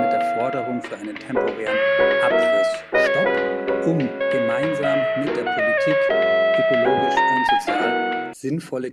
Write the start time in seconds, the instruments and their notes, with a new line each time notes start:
Already playing: upright bass C#2, upright piano E3 B3 A4 C#5, soprano saxophone F5
0.20 hi-hat pedal, ride
0.40 ride
0.52 upright bass A1, ride
0.84 cross-stick, hi-hat pedal, ride
1.04 ride
1.15 upright bass F#1, ride
1.35 upright piano G#3 C#4 F#4 B4
1.47 hi-hat pedal, ride
1.66 upright bass C#2, soprano saxophone C#5, kick, crash
1.79 upright bass C#2
1.99 upright piano G#3 C#4 F#4 B4
2.10 cross-stick, hi-hat pedal, ride
2.30 upright piano F#3 B3 E4 A#4, soprano saxophone E5, ride
2.41 upright bass F#2, ride
2.72 upright bass E2, hi-hat pedal, ride
2.92 upright piano G#3 C#4 F#4 B4, soprano saxophone D#5
3.04 upright bass C#2, soprano saxophone C#5, ride
3.24 upright piano G#3 C#4 F#4 B4, soprano saxophone B4
3.35 upright bass G2, cross-stick, hi-hat pedal, ride
3.67 upright bass F#2, upright piano G#3 C#4 F#4 B4, ride
4.00 hi-hat pedal, ride
4.18 soprano saxophone C#5, muted upright bass stroke
4.30 upright bass C#2, ride
4.51 ride
4.62 upright bass G2, cross-stick, hi-hat pedal, ride
4.82 soprano saxophone E5, kick, crash
4.94 upright bass B1
5.26 upright piano F#3 B3 E4 A#4, snare, hi-hat pedal, ride
5.46 soprano saxophone F#5, kick
5.58 upright bass C#2, soprano saxophone D#5, ride
5.78 soprano saxophone C#5
5.90 cross-stick, hi-hat pedal, ride
6.09 upright piano G#3 C#4 F#4 A#4, soprano saxophone E5, ride
6.20 upright bass F#2, ride
6.54 hi-hat pedal, ride
6.73 ride
6.85 upright bass C#2, upright piano G#3 C#4 F#4 B4, soprano saxophone G#5
7.17 soprano saxophone A#5, cross-stick, hi-hat pedal, ride
7.37 ride
7.48 upright bass F#2, soprano saxophone G#5, ride
7.67 soprano saxophone F#5, snare, ride
7.80 upright piano F#3 B3 E4 A#4, hi-hat pedal
7.99 upright bass G2
8.11 upright bass C#2, ride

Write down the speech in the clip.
mit der Forderung für einen temporären Abrissstopp, um gemeinsam mit der Politik ökologisch und sozial sinnvolle